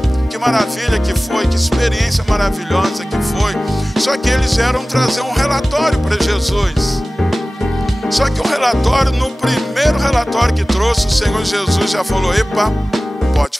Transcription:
<<
  \new Staff \with { instrumentName = "Grand piano" } { \time 4/4 \key f \minor \tempo 4 = 107 << { r1 | r1 | r1 | r2 r8 <ees' c''>8 <aes' f''>16 <g' ees''>8 r16 |
r2. r16 <bes' g''>16 <g' ees''>16 <ees' c''>16~ | <ees' c''>16 r2. r8. | } \\ { <bes c' ees' g'>8 r16 <bes c' ees' g'>8 r16 <bes c' ees' f'>8 r16 <bes c' ees' f'>8 r16 <bes c' ees' g'>8 r8 | <aes bes ees' g'>8 r16 <aes bes ees' g'>8 r16 <aes bes ees' f'>8 r16 <aes bes ees' g'>8 r16 <aes bes ees' g'>8 <bes c' ees' g'>8~ | <bes c' ees' g'>8 r16 <bes c' ees' g'>8 r16 <bes c' ees' f'>8 r16 <bes c' ees' g'>8 r16 <bes c' ees' bes'>8 r8 | <aes bes ees' g'>8 r16 <aes bes ees' g'>8 r16 <aes bes ees' g'>8 r16 <aes bes ees' g'>8 r8. <bes c' ees' g'>8~ |
<bes c' ees' g'>8 r16 <bes c' ees' bes'>8 r16 <bes c' ees' f'>8 r16 <bes c' ees' g'>8 r4 r16 | <aes bes ees' g'>8 r16 <aes bes ees' g'>8 r16 <aes bes ees' g'>8 r16 <aes bes ees' g'>8 r16 <aes bes ees' g'>8 <bes c' ees' g'>8 | } >> }
  \new Staff \with { instrumentName = "String section" } { \time 4/4 \key f \minor << { <c ees'>1 | <ees aes g'>2.~ <ees aes g'>8 <c ees'>8~ | <c ees'>1 | <ees aes g'>2.~ <ees aes g'>8 <c ees'>8~ |
<c ees'>1 | <ees aes g'>2.~ <ees aes g'>8 <c ees'>8 | } \\ { bes1 | bes1~ | bes1~ | bes1~ |
bes1 | bes1 | } >> }
  \new Staff \with { instrumentName = "Analog synth bass" } { \clef bass \time 4/4 \key f \minor c,8 r16 c16 r8 c,8 r8 ees,8 c,8 ges,,8 | f,,8 r16 f,16 r8 f,,8 r8 aes,,8 r8 c,8 | c,8 r16 c16 r8 c,8 r8 ees,8 c,8 ges,,8 | f,,8 r16 f,16 r8 f,,8 r8 aes,,8 r8 c,8 |
c,8 r16 c16 r8 c,8 r8 ees,8 c,8 ges,,8 | f,,8 r16 f,16 r8 f,,8 r8 aes,,8 r8 c,8 | }
  \new DrumStaff \with { instrumentName = "Drums" } \drummode { \time 4/4 <hh bd>8 hh8 <hc hh sn>8 <hh bd>8 <hh bd>8 <hh bd>16 hh16 <hc hh sn>8 <hho bd>16 bd16 | <hh bd>16 hh16 hh8 <hc hh sn>8 hh8 <hh bd>8 hh8 <hc hh sn>8 hho16 bd16 | <hh bd>16 hh16 hh8 <hc hh sn>8 <hh bd>8 <hh bd>8 <hh bd>16 hh16 <hc hh sn>8 <hho bd>16 bd16 | <hh bd>16 hh16 hh8 <hc hh sn>8 hh8 <hh bd>8 hh16 hh16 <hc hh sn>8 hho16 bd16 |
<hh bd>8 hh8 <hc hh sn>8 <hh bd>8 <hh bd>8 <hh bd>8 <hc hh sn>8 <hho bd>16 bd16 | <hh bd>16 hh16 hh8 <hc hh sn>8 hh8 <hh bd>8 hh8 <hc hh sn>8 hho16 bd16 | }
>>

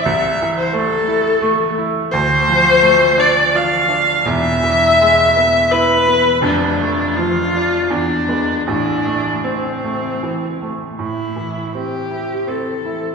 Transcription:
<<
  \new Staff \with { instrumentName = "Viola" } { \time 3/4 \key a \minor \tempo 4 = 83 e''8. c''16 a'4. r8 | c''4. d''8 f''4 | e''2 b'4 | d'4 f'4 d'4 |
d'4 c'4. r8 | e'4 g'4 a'4 | }
  \new Staff \with { instrumentName = "Grand piano" } { \time 3/4 \key a \minor c,8 e8 a8 e'8 a8 e'8 | d,8 f8 a8 d'8 f'8 d'8 | <e,, e,>8 e8 gis8 b8 e'8 b8 | <f,, f,>8 a8 f8 d'8 e,8 <gis b>8 |
<a,, a,>8 a8 c'8 a8 e8 a8 | a,8 e8 c'8 e'8 c'8 e'8 | }
>>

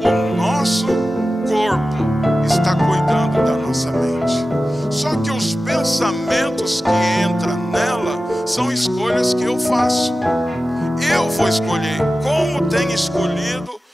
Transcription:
<<
  \new Staff \with { instrumentName = "Felt piano" } { \time 3/4 \key a \minor \tempo 4 = 106 << { f''4. c''4 r8 | r4 e''8 f''8 a''8 f''8 | e''4 d''8 e''8 e''8. r16 | r4 e''4 e''4 |
a''4. f''4 r8 | r4 dis''4 dis''16 fis''8. | gis''4. gis''8 f''4 | \key d \minor \tuplet 3/2 { e''4 d''8~ d''8 cis''4 } d''4 | } \\ { <a' c''>4. <f' a'>4. | r2. | <a' c''>4 <gis' b'>4 <gis' b'>4 | r4 <b' c''>4 <b' c''>4 |
<c'' f''>4. <c'' d''>4. | r4 <fis' b'>4~ <fis' b'>16 <b' dis''>8. | <b' e''>4. b'8 a'4 | \tuplet 3/2 { a'4 f'8~ f'8 e'4 } f'4 | } >> }
  \new Staff \with { instrumentName = "Felt piano" } { \clef bass \time 3/4 \key a \minor a,8 f8 a8 c'8 a8 c'8 | d,8 a,8 d8 f8 d8 a8 | e,8 c8 e,8 b,8 d8 gis8 | a,8 e8 c'8 e'8 c'8 a'8 |
a,8 f8 f'8 a'8 f'8 a'8 | b,8 fis8 b8 dis'8 b8 dis'8 | e,8 b,8 e8 <gis d''>8 <a, e''>8 <e g''>8 | \key d \minor d,4 <f d' e'>4 <f d' e''>4 | }
>>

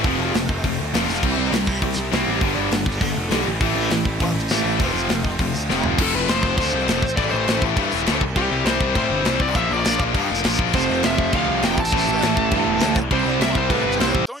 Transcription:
<<
  \new Staff \with { instrumentName = "Lead electric guitar" } { \time 4/4 \key f \lydian \tempo 4 = 202 r1 | r1 | r1 | r1 |
r1 | a'8 b'8 c''8 c''8 c''2 | d''8 c''4 r2 r8 | g'4 c''4 c''4. d''8 |
e''8 d''4 r2 r8 | c''4 e''4 f''4 g''8 a''8~ | a''2.~ a''8 r8 | c''4 e''8 c''8 b'4 c''4 | }
  \new Staff \with { instrumentName = "Distorted electric guitar" } { \time 4/4 \key f \lydian <f a c' f'>4. <f a c' f'>4. <f a c' f'>4 | <c g c' e'>4. <c g c' e'>4. <c g c' e'>4 | <g, d g b d'>4. <g, d g b d'>4. <g, d g b d'>8 <a, e a c' e'>8~ | <a, e a c' e'>4 <a, e a c' e'>4. <a, e a c' e'>4 r8 |
<f a c' f'>4. <f a c' f'>4. <f a c' f'>4 | <f a c' f'>4 <f a c' f'>4 <f a c' f'>4 <f a c' f'>8 r8 | <a, e a c' e'>4 <a, e a c' e'>4 <a, e a c' e'>4 <a, e a c' e'>8 r8 | <c e g c' e'>4 <c e g c' e'>4 <c e g c' e'>4 <c e g c' e'>4 |
<bes, f bes d' f'>4 <bes, f bes d' f'>4 <bes, f bes d' f'>4 <bes, f bes d' f'>4 | <f a c' f'>4 <f a c' f'>4 <f a c' f'>4 <f a c' f'>8 r8 | <a, e a c' e'>4 <a, e a c' e'>4 <a, e a c' e'>4 <a, e a c' e'>8 r8 | <c g c' e'>4 <c g c' e'>4 <c g c' e'>4 <c g c' e'>4 | }
  \new Staff \with { instrumentName = "Distorted electric guitar" } { \clef bass \time 4/4 \key f \lydian <f, c f>4 <f, c>8 r8 <f, c>8 r8 <f, c f>4 | <c g c'>4 <c g>8 r8 <c g>8 r8 <c g c'>4 | <g, d g>4 <g, d>8 r8 <g, d>8 r8 <g, d g>8 r8 | <a, e a>4 <a, e>8 r8 <a, e>8 r8 <a, e a>4 |
<f, c f>4 <f, c>8 r8 <f, c>8 r8 <f, c f>4 | <f, c f>4 <f, c f>4 <f, c f>4 <f, c f>8 r8 | <a, e a>4 <a, e a>4 <a, e a>4 <a, e a>8 r8 | <c g c'>4 <c g c'>4 <c g c'>4 <c g c'>4 |
<bes, f bes>4 <bes, f bes>4 <bes, f bes>4 <bes, f bes>4 | <f, c f>4 <f, c f>4 <f, c f>4 <f, c f>8 r8 | <a, e a>4 <a, e a>4 <a, e a>4 <a, e a>8 r8 | <c g c'>4 <c g c'>4 <c g c'>4 <c g c'>4 | }
  \new Staff \with { instrumentName = "Overdriven electric guitar" } { \clef bass \time 4/4 \key f \lydian <f, c f>4 <f, c>8 r8 <f, c>8 r8 <f, c f>4 | <c g c'>4 <c g>8 r8 <c g>8 r8 <c g c'>4 | <g, d g>4 <g, d>8 r8 <g, d>8 r8 <g, d g>8 r8 | <a, e a>4 <a, e>8 r8 <a, e>8 r8 <a, e a>4 |
<f, c f>4 <f, c>8 r8 <f, c>8 r8 <f, c f>4 | r1 | r1 | r1 |
r1 | <f, c f>4 <f, c f>4 <f, c f>4 <f, c f>8 r8 | <a, e a>4 <a, e a>4 <a, e a>4 <a, e a>8 r8 | <c g c'>4 <c g c'>4 <c g c'>4 <c g c'>4 | }
  \new Staff \with { instrumentName = "Picked electric bass" } { \clef bass \time 4/4 \key f \lydian f,,8 f,,8 f,,8 f,,8 f,,8 d,8 f,,8 f,,8 | c,8 c,8 c,8 c,8 c,8 c,8 c,8 a,,8 | g,,8 g,,8 g,,8 g,,8 g,,8 f,,8 b,,8 a,,8 | a,,8 a,,8 a,,8 a,,8 a,,8 a,,8 a,,8 a,,8 |
f,,8 f,,8 f,,8 f,,8 f,,8 d,8 f,,8 f,,8 | f,,8 f,,8 f,,8 f,,8 d,8 c,8 f,,8 a,,8 | a,,8 a,,8 a,,8 a,,8 g,8 e,,8 d,8 c,8 | c,8 c,8 c,8 c,8 a,8 g,,8 c,8 c,8 |
bes,,8 bes,,8 bes,,8 bes,,8 g,8 f,,8 bes,,8 bes,,8 | f,,8 f,,8 f,,8 f,,8 d,8 c,8 f,,8 a,,8 | a,,8 a,,8 a,,8 a,,8 g,8 e,,8 d,8 c,8 | c,8 c,8 c,8 c,8 a,8 g,,8 c,8 a,,8 | }
  \new DrumStaff \with { instrumentName = "Drums" } \drummode { \time 4/4 <hho bd>4 <hho sn>8 bd8 <hho bd>4 <hho sn>4 | <cymc bd>4 <hho sn>8 bd8 <hho bd>4 <hho sn>4 | <hho bd>4 <hho sn>8 bd8 <hho bd>4 <hho sn>4 | <hho bd>4 <hho sn>8 bd8 <hho bd>4 <hho sn>4 |
<hho bd>4 <hho sn>8 bd8 <hho bd>4 sn8 tomfh8 | <cymc bd>4 <cymc sn>8 bd8 <cymc bd>4 <cymc sn>8 bd8 | <cymc bd>4 <cymc sn>8 bd8 <cymc bd>4 <cymc sn>8 bd8 | <cymc bd>4 <cymc sn>8 bd8 <cymc bd>4 <cymc sn>8 bd8 |
<cymc bd>4 <cymc sn>8 bd8 <cymc bd>4 <cymc sn>8 bd8 | <cymc bd>4 <cymc sn>8 bd8 <cymc bd>4 <cymc sn>8 bd8 | <cymc bd>4 <cymc sn>8 bd8 <cymc bd>4 <cymc sn>8 bd8 | <cymc bd>4 <cymc sn>8 bd8 <cymc bd>4 <cymc sn>8 bd8 | }
>>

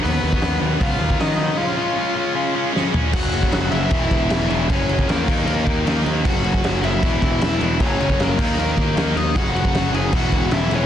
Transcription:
<<
  \new Staff \with { instrumentName = "Overdriven electric guitar" } { \time 4/4 \key cis \mixolydian \tempo 4 = 154 <b b'>4. r8 <eis' eis''>4 <dis' dis''>4 | <eis' eis''>2. r4 | \key fis \mixolydian <fis' fis''>4. <e' e''>2~ <e' e''>8 | <cis' cis''>4 <ais ais'>4 <ais ais'>4. r8 |
<fis' fis''>4. <e' e''>2~ <e' e''>8 | <cis' cis''>4 <ais ais'>4 <ais ais'>4. <dis' dis''>8 | <fis' fis''>8 <fis' fis''>4 <gis' gis''>8 <fis' fis''>4 <e' e''>8 <cis' cis''>8 | }
  \new Staff \with { instrumentName = "Distorted electric guitar" } { \clef bass \time 4/4 \key cis \mixolydian <b, fis b>8 <b, fis b>8 <b, fis b>8 <b, fis b>8 <b, fis b>8 <b, fis b>8 <b, fis b>8 <b, fis b>8 | <cis gis cis'>8 <cis gis cis'>8 <cis gis cis'>8 <cis gis cis'>8 <cis gis cis'>8 <cis gis cis'>8 <cis gis cis'>8 <cis gis cis'>8 | \key fis \mixolydian <fis, cis fis>4. <fis, cis fis>8 <e, b, e>4. <e, b, e>8 | <fis, cis fis>4. <dis ais dis'>4. <dis ais dis'>4 |
<fis, cis fis>4. <fis, cis fis>8 <e, b, e>4. <e, b, e>8 | <fis, cis fis>4. <dis ais dis'>4. <dis ais dis'>4 | <fis, cis fis>4. <fis, cis fis>8 <e, b, e>4. <e, b, e>8 | }
  \new Staff \with { instrumentName = "Picked electric bass" } { \clef bass \time 4/4 \key cis \mixolydian dis,8 dis,8 dis,8 dis,8 cis,8 dis,8 dis4 | r1 | \key fis \mixolydian fis,,8 fis,,8 fis,,8 fis,,8 e,,8 e,,8 e,,8 e,,8 | fis,,8 fis,,8 e,8 dis,8 dis,8 dis,8 dis,8 dis,8 |
fis,,8 fis,,8 fis,,8 fis,,8 e,,8 e,,8 e,,8 e,,8 | fis,,8 fis,,8 fis,,8 dis,8 dis,8 dis,8 dis,8 dis,8 | fis,,8 fis,,8 fis,,8 fis,,8 e,,8 e,,8 e,,8 e,,8 | }
  \new DrumStaff \with { instrumentName = "Drums" } \drummode { \time 4/4 hho8. bd16 <hho sn>4 <hho bd>8. bd16 <hho sn>4 | r4 r4 r4 sn8 tomfh8 | <cymc bd>8 cymc16 bd16 <cymc sn>8 cymc8 <cymc bd>8 <cymc bd>8 <cymc sn>8 cymc8 | <cymc bd>8 cymc16 bd16 <cymc sn>8 <cymc bd>8 cymc8 <cymc bd>8 <cymc sn>8 cymc8 |
<cymc bd>8 cymc16 bd16 <cymc sn>8 cymc8 <cymc bd>8 <cymc bd>8 <cymc sn>8 cymc8 | <cymc bd>8 cymc16 bd16 <cymc sn>8 <cymc bd>8 cymc8 <cymc bd>8 <cymc sn>8 cymc8 | <cymc bd>8 cymc16 bd16 <cymc sn>8 cymc8 <cymc bd>8 <cymc bd>8 <cymc sn>8 cymc8 | }
>>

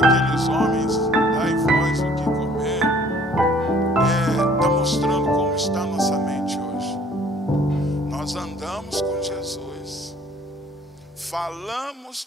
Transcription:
<<
  \new Staff \with { instrumentName = "Grand piano" } { \time 3/4 \key g \major \tempo 4 = 85 <g'' e''' g'''>2 <a'' e''' a'''>4 | <b'' b'''>2 <a'' fis''' a'''>8 r8 | <b' g'' b''>4 \tuplet 3/2 { <e'' c''' e'''>4 <d'' d'''>8 <c'' a'' c'''>4 <a' a''>8 } | <a' d'' a''>4 <g' d'' g''>4 r4 |
r2 <g' b' d''>4~ | <g' b' d''>2. | }
  \new Staff \with { instrumentName = "Grand piano" } { \clef bass \time 3/4 \key g \major c,8 e8 a8 a'8 a8 e8 | d,8 fis8 a8 a'8 a8 fis8 | e,8 <g e'>8 c,8 <a e'>8 d,8 <a d'>8 | g,8 g8 b8 d'8 b8 g8 |
<g,, d,>2.~ | <g,, d,>2. | }
>>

